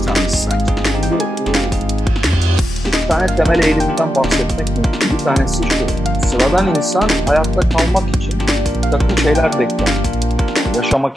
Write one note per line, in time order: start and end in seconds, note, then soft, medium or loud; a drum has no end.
0.00 0.41 F1 loud
0.00 2.55 G#3 medium
0.00 2.55 F4 medium
0.07 0.31 G#3 medium
0.07 0.31 C4 medium
0.07 0.32 D#4 medium
0.07 0.32 G4 medium
0.07 snare soft
0.07 closed hi-hat soft
0.16 0.52 D#5 medium
0.16 snare loud
0.16 closed hi-hat medium
0.25 snare soft
0.33 0.66 G#3 medium
0.33 0.66 C4 medium
0.33 0.67 D#4 medium
0.33 0.67 G#4 medium
0.33 kick medium
0.33 open hi-hat medium
0.42 0.69 G#1 loud
0.42 closed hi-hat soft
0.51 1.04 F5 loud
0.51 closed hi-hat loud
0.60 closed hi-hat soft
0.67 1.10 G1 loud
0.67 0.92 G#3 loud
0.67 0.92 C4 medium
0.67 0.92 D#4 medium
0.67 0.93 G#4 loud
0.67 kick loud
0.67 closed hi-hat medium
0.77 snare medium
0.85 snare loud
0.85 closed hi-hat loud
0.94 1.09 G#3 medium
0.94 1.09 C4 medium
0.94 1.10 D#4 medium
0.94 1.10 G4 loud
1.03 1.21 G5 loud
1.03 open hi-hat medium
1.11 1.44 G#3 medium
1.11 1.44 C4 medium
1.11 1.44 D#4 medium
1.11 1.45 G4 loud
1.20 1.52 G#5 loud
1.20 closed hi-hat loud
1.37 closed hi-hat medium
1.46 1.80 F1 medium
1.46 1.70 G#3 medium
1.46 1.70 C4 medium
1.46 1.70 D#4 medium
1.46 1.70 G4 medium
1.46 snare soft
1.46 closed hi-hat soft
1.55 2.37 F5 medium
1.55 snare loud
1.55 closed hi-hat loud
1.64 snare soft
1.71 2.05 G#3 medium
1.71 2.05 C4 medium
1.71 2.05 D#4 medium
1.71 2.05 G#4 medium
1.71 kick medium
1.71 open hi-hat medium
1.81 2.17 G#1 loud
1.81 closed hi-hat soft
1.89 closed hi-hat loud
1.89 reverse cymbal medium
1.98 closed hi-hat soft
2.07 kick loud
2.07 closed hi-hat medium
2.16 2.26 G1 medium
2.16 snare medium
2.24 2.57 F2 loud
2.24 snare loud
2.24 closed hi-hat loud
2.32 2.57 G#3 medium
2.32 2.58 C4 medium
2.32 2.58 D#4 medium
2.32 2.58 G4 medium
2.32 kick medium
2.42 open hi-hat medium
2.59 3.18 D#1 loud
2.59 7.92 D3 medium
2.59 10.93 F3 medium
2.59 10.93 G4 medium
2.59 kick loud
2.59 closed hi-hat loud
2.59 crash medium
2.76 closed hi-hat medium
2.84 3.08 A#3 medium
2.84 3.09 D4 medium
2.84 3.09 F4 medium
2.84 3.09 G4 medium
2.84 snare soft
2.84 closed hi-hat soft
2.94 3.29 D#5 medium
2.94 snare loud
2.94 closed hi-hat loud
3.03 snare soft
3.10 3.43 A#3 medium
3.10 3.44 D4 medium
3.10 3.44 F4 medium
3.10 3.44 A#4 medium
3.10 kick medium
3.10 open hi-hat medium
3.20 3.47 G1 loud
3.20 closed hi-hat soft
3.28 3.77 F5 loud
3.28 closed hi-hat loud
3.37 closed hi-hat soft
3.45 3.88 F1 medium
3.45 3.69 A#3 medium
3.45 3.70 D4 medium
3.45 3.70 F4 medium
3.45 3.70 A#4 loud
3.45 kick loud
3.45 closed hi-hat medium
3.54 snare medium
3.63 snare loud
3.63 closed hi-hat loud
3.71 3.87 A#3 medium
3.71 3.87 D4 medium
3.71 3.87 F4 medium
3.71 3.87 G4 loud
3.80 3.88 G5 loud
3.80 open hi-hat medium
3.88 4.21 A#3 medium
3.88 4.21 D4 medium
3.88 4.22 F4 medium
3.88 4.22 G4 loud
3.97 4.33 D5 loud
3.97 closed hi-hat loud
4.15 closed hi-hat medium
4.23 4.57 D#1 medium
4.23 4.47 A#3 medium
4.23 4.47 D4 medium
4.23 4.48 F4 medium
4.23 4.48 G4 medium
4.23 snare soft
4.23 closed hi-hat soft
4.32 5.15 D#5 medium
4.32 snare loud
4.32 closed hi-hat medium
4.41 snare soft
4.49 4.82 D3 medium
4.49 4.82 A#3 medium
4.49 4.83 F4 medium
4.49 4.83 A#4 medium
4.49 kick medium
4.49 open hi-hat medium
4.58 4.83 G1 loud
4.58 closed hi-hat soft
4.67 closed hi-hat loud
4.76 closed hi-hat soft
4.83 5.08 A#3 medium
4.83 5.08 D4 medium
4.83 5.08 F4 medium
4.83 5.09 A#4 loud
4.83 kick loud
4.83 closed hi-hat medium
4.93 snare medium
5.02 snare loud
5.02 closed hi-hat medium
5.10 5.25 A#3 loud
5.10 5.26 D4 medium
5.10 5.26 F4 medium
5.10 5.26 G4 loud
5.10 kick medium
5.19 open hi-hat medium
5.27 5.60 A#3 medium
5.27 5.60 D4 medium
5.27 5.60 F4 medium
5.27 5.61 G4 loud
5.36 5.96 D#1 loud
5.36 kick loud
5.36 closed hi-hat medium
5.54 closed hi-hat medium
5.62 5.86 A#3 medium
5.62 5.86 D4 medium
5.62 5.86 F4 medium
5.62 5.87 G4 medium
5.62 snare soft
5.62 closed hi-hat soft
5.71 6.07 D#5 medium
5.71 snare loud
5.71 closed hi-hat medium
5.80 snare soft
5.88 6.21 A#3 medium
5.88 6.21 D4 medium
5.88 6.21 F4 medium
5.88 6.22 A#4 medium
5.88 kick medium
5.88 open hi-hat medium
5.97 6.24 G1 loud
5.97 closed hi-hat soft
6.06 6.59 F5 loud
6.06 closed hi-hat medium
6.15 closed hi-hat soft
6.22 6.65 F1 loud
6.22 6.47 A#3 medium
6.22 6.47 D4 medium
6.22 6.47 F4 medium
6.22 6.47 A#4 loud
6.22 kick loud
6.22 closed hi-hat medium
6.32 snare medium
6.40 snare loud
6.40 closed hi-hat medium
6.49 6.64 A#3 medium
6.49 6.64 D4 medium
6.49 6.65 F4 medium
6.49 6.65 G4 loud
6.58 6.66 G5 loud
6.58 open hi-hat medium
6.66 6.99 A#3 medium
6.66 6.99 D4 medium
6.66 6.99 F4 medium
6.66 7.00 G4 loud
6.75 7.11 D5 loud
6.75 closed hi-hat medium
6.92 closed hi-hat medium
7.01 7.35 D#1 medium
7.01 7.25 A#3 medium
7.01 7.25 D4 medium
7.01 7.25 F4 medium
7.01 7.25 G4 medium
7.01 snare soft
7.01 closed hi-hat soft
7.10 7.92 D#5 medium
7.10 snare loud
7.10 closed hi-hat medium
7.19 snare soft
7.26 7.60 D3 medium
7.26 7.60 A#3 medium
7.26 7.60 F4 medium
7.26 7.60 A#4 medium
7.26 kick medium
7.26 open hi-hat medium
7.36 7.60 G1 loud
7.36 closed hi-hat soft
7.44 closed hi-hat medium
7.53 closed hi-hat soft
7.62 7.98 A#1 loud
7.62 kick loud
7.62 closed hi-hat medium
7.71 snare medium
7.79 snare loud
7.79 closed hi-hat medium
7.87 8.37 A#3 medium
7.87 8.38 D4 medium
7.87 8.38 F4 medium
7.87 8.39 G4 medium
7.87 kick medium
7.96 8.12 G1 medium
7.96 10.93 A#3 medium
7.96 open hi-hat medium
8.14 8.73 G1 loud
8.14 kick loud
8.14 closed hi-hat medium
8.31 closed hi-hat medium
8.39 8.63 A#3 medium
8.39 8.64 D4 medium
8.39 8.64 F4 medium
8.39 8.64 G4 medium
8.39 snare soft
8.39 closed hi-hat soft
8.48 8.84 D5 medium
8.48 snare loud
8.48 closed hi-hat medium
8.57 snare soft
8.65 8.98 A#3 medium
8.65 8.99 D4 medium
8.65 8.99 F4 medium
8.65 8.99 A#4 medium
8.65 kick medium
8.65 open hi-hat medium
8.75 8.99 A#1 loud
8.75 closed hi-hat soft
8.83 9.37 F5 loud
8.83 closed hi-hat medium
8.92 closed hi-hat soft
9.00 9.43 A#1 medium
9.00 9.24 A#3 medium
9.00 9.24 D4 medium
9.00 9.25 F4 medium
9.00 9.25 A#4 loud
9.00 kick loud
9.00 closed hi-hat medium
9.09 snare medium
9.18 snare loud
9.18 closed hi-hat medium
9.26 9.42 A#3 medium
9.26 9.42 D4 medium
9.26 9.42 F4 medium
9.26 9.42 G4 loud
9.35 9.53 G5 loud
9.35 open hi-hat medium
9.43 9.76 A#3 medium
9.43 9.76 D4 medium
9.43 9.77 F4 medium
9.43 9.77 G4 loud
9.52 9.88 D5 loud
9.52 closed hi-hat medium
9.70 closed hi-hat medium
9.78 10.12 G1 medium
9.78 10.02 A#3 medium
9.78 10.02 D4 medium
9.78 10.03 F4 medium
9.78 10.03 G4 medium
9.78 snare soft
9.78 closed hi-hat soft
9.87 10.70 F5 medium
9.87 snare loud
9.87 closed hi-hat medium
9.96 snare soft
10.04 10.37 A#3 medium
10.04 10.37 D4 medium
10.04 10.38 F4 medium
10.04 10.38 A#4 medium
10.04 kick medium
10.04 open hi-hat medium
10.13 10.38 A#1 loud
10.13 closed hi-hat soft
10.22 closed hi-hat medium
10.31 closed hi-hat soft
10.38 10.63 A#3 loud
10.38 10.63 D4 medium
10.38 10.63 F4 medium
10.38 10.64 A#4 loud
10.38 kick loud
10.38 closed hi-hat medium
10.48 snare medium
10.56 snare loud
10.56 closed hi-hat medium
10.65 10.80 A#3 loud
10.65 10.80 D4 medium
10.65 10.81 F4 medium
10.65 10.81 G4 loud
10.65 kick medium
10.74 open hi-hat medium
10.82 10.93 A#3 medium
10.82 10.93 D4 medium
10.82 10.93 F4 medium
10.82 10.93 G4 loud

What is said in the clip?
tanesi sanki. Şimdi e, iki tane temel eğilimden bahsetmek mümkün. Bir tanesi şu, sıradan insan hayatta kalmak için bir takım şeyler bekler. Yani yaşamak